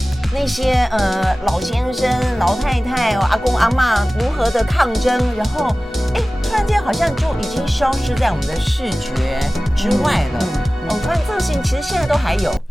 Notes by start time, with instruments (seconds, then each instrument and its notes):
Already playing: analog synth pad F#4 F#5
0.00 analog synth bass C#2
0.12 closed hi-hat, low conga
0.24 kick, snare, closed hi-hat
0.38 analog synth bass G#1
0.49 open hi-hat
0.62 analog synth bass G#1, closed hi-hat
0.74 kick, closed hi-hat
0.98 analog synth bass G#1, grand piano G#3 B3 C#4 E4 B4, open hi-hat
1.12 closed hi-hat
1.23 kick, snare, closed hi-hat
1.48 analog synth bass C#2, open hi-hat, low conga
1.61 grand piano G#3 B3 D#4 F#4 B4, closed hi-hat, high conga
1.73 analog synth bass G#1, kick, closed hi-hat
1.97 analog synth bass G#1, grand piano G#3 B3 D#4 F#4 B4, open hi-hat
2.11 closed hi-hat, low conga
2.22 kick, snare, closed hi-hat
2.36 analog synth bass D#2
2.46 grand piano G#3 B3 D#4 F#4 B4, open hi-hat
2.61 analog synth bass D#1, closed hi-hat
2.72 kick, closed hi-hat
2.97 open hi-hat, high conga
3.10 grand piano G#3 B3 D#4 F#4 B4, closed hi-hat, low conga
3.22 kick, snare, closed hi-hat
3.46 analog synth bass B1, open hi-hat
3.60 closed hi-hat, high conga
3.71 analog synth bass C#2, kick, closed hi-hat
3.96 analog synth bass C#2, open hi-hat
4.09 closed hi-hat, low conga
4.21 kick, snare, closed hi-hat
4.35 analog synth bass G#1
4.45 open hi-hat
4.59 analog synth bass G#1, closed hi-hat
4.70 kick, closed hi-hat
4.94 analog synth bass G#1, grand piano G#3 B3 C#4 E4 B4, open hi-hat
5.09 closed hi-hat
5.20 kick, snare, closed hi-hat
5.45 analog synth bass B1, open hi-hat, low conga
5.58 grand piano A3 B3 D#4 F#4 B4, closed hi-hat, high conga
5.69 analog synth bass B1, kick, closed hi-hat
5.94 analog synth bass B1, grand piano A3 B3 D#4 F#4 B4, open hi-hat
6.08 closed hi-hat, low conga
6.19 kick, snare, closed hi-hat
6.33 analog synth bass F#1
6.43 grand piano A3 B3 D#4 F#4 B4, open hi-hat
6.58 analog synth bass F#1, closed hi-hat
6.69 kick, closed hi-hat
6.93 analog synth bass B1, grand piano A3 B3 D#4 F#4 B4, open hi-hat, high conga
7.07 closed hi-hat, low conga
7.18 kick, snare, closed hi-hat
7.31 analog synth bass A1, grand piano A3 B3 D#4 F#4 A4
7.43 open hi-hat
7.56 grand piano G#3 B3 C#4 E4 B4, closed hi-hat, high conga
7.68 analog synth bass C#2, analog synth pad F#4 F#5, kick, closed hi-hat
7.93 analog synth bass C#2, open hi-hat
8.06 closed hi-hat, low conga
8.17 kick, snare, closed hi-hat
8.31 analog synth bass G#1
8.42 open hi-hat
8.56 analog synth bass G#1, closed hi-hat
8.67 kick, closed hi-hat
8.91 analog synth bass G#1, grand piano G#3 B3 C#4 E4 B4, open hi-hat
9.06 closed hi-hat
9.17 kick, snare, closed hi-hat
9.41 analog synth bass C#2, open hi-hat, low conga
9.55 grand piano G#3 B3 D#4 F#4 B4, closed hi-hat, high conga
9.66 analog synth bass G#1, kick, closed hi-hat
9.90 analog synth bass G#1, grand piano G#3 B3 D#4 F#4 B4, open hi-hat
10.04 closed hi-hat, low conga
10.16 kick, snare, closed hi-hat
10.29 analog synth bass D#2
10.39 grand piano G#3 B3 D#4 F#4 B4, open hi-hat
10.54 analog synth bass D#1, closed hi-hat
10.65 kick, closed hi-hat
10.90 open hi-hat, high conga
11.03 grand piano G#3 B3 D#4 F#4 B4, closed hi-hat, low conga
11.15 kick, snare, closed hi-hat
11.40 analog synth bass B1, open hi-hat
11.53 closed hi-hat, high conga
11.64 analog synth bass C#2, kick, closed hi-hat
11.89 analog synth bass C#2, open hi-hat
12.02 closed hi-hat, low conga
12.14 kick, snare, closed hi-hat
12.28 analog synth bass G#1
12.39 open hi-hat
12.53 analog synth bass G#1, closed hi-hat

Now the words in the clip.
那些呃老先生、老太太、阿公阿嬷如何的抗争，然后。哎，突然间好像就已经消失在我们的视觉之外了。嗯嗯嗯、哦，我发现这个事情其实现在都还有。